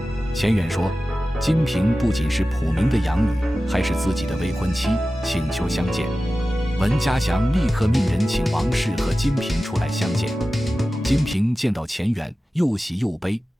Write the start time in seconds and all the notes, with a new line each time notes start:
Already playing: F#1 A3 E4 F#4 B4 G#5 E6, impact
0.19 muted clean electric guitar stroke
0.70 E4 G#4 A4 B4
1.09 E4 G#4 A4 B4
1.35 E4 G#4 A4 C#5
1.47 B1 A3 D4 F#4 B4 C#5 A5
1.74 D4 A4 C#5
2.25 muted clean electric guitar stroke
2.77 D4 A4 C#5
3.16 D4 A4 C#5
3.42 D4 A4 C#5
3.54 B1 G#3 B3 D4 E4 B4 D5 G#5 E6
3.80 E4 G#4 D5
4.32 muted clean electric guitar stroke
4.84 E4 G#4 E5
5.23 E4 G#4 D5
5.49 E4 G#4 D5
5.61 A1 F#3 B3 C#4 E4 A4 B4 F#5 C#6
5.87 F#4 B4 C#5
6.39 muted clean electric guitar stroke
6.91 F#4 B4 C#5
7.30 F#4 B4 E5
7.56 F#4 B4 C#5
7.68 F#1 A3 E4 G#4 A4 B4 E5 G#5 B5, closed hi-hat, mid tom
7.82 E2, closed hi-hat
7.94 A3 E4 F#4 B4 G#5, open hi-hat
8.07 C#2 E4 G#4 A4 B4, closed hi-hat, mid tom
8.20 closed hi-hat
8.33 E1 A3 E4 F#4 B4 G#5, closed hi-hat
8.46 open hi-hat, mid tom
8.59 A1, muted clean electric guitar stroke, closed hi-hat
8.72 F#1 A3 E4 F#4 G#4 B4, muted clean electric guitar stroke, closed hi-hat, mid tom
8.85 muted clean electric guitar stroke, closed hi-hat
8.97 F#1 A3 E4 F#4 G#4 B4, muted clean electric guitar stroke, open hi-hat
9.11 closed hi-hat, mid tom
9.24 closed hi-hat
9.37 A3 E4 F#4 G#4 C#5, closed hi-hat
9.50 F#1, muted clean electric guitar stroke, open hi-hat
9.63 closed hi-hat
9.75 B1 D4 A4 C#5 C#6, closed hi-hat, mid tom
9.89 A2, closed hi-hat
10.01 B3 D4 F#4 A4 C#5, open hi-hat
10.14 F#2 D4 A4 C#5, closed hi-hat, mid tom
10.27 closed hi-hat
10.40 A1 B3 D4 F#4 A4 C#5, closed hi-hat
10.53 D2, open hi-hat, mid tom
10.66 D2, muted clean electric guitar stroke, closed hi-hat
10.79 B3 D4 F#4 A4 C#5, muted clean electric guitar stroke, closed hi-hat, mid tom
10.92 muted clean electric guitar stroke, closed hi-hat
11.04 B1 B3 D4 F#4 A4 C#5, muted clean electric guitar stroke, open hi-hat
11.18 B1, closed hi-hat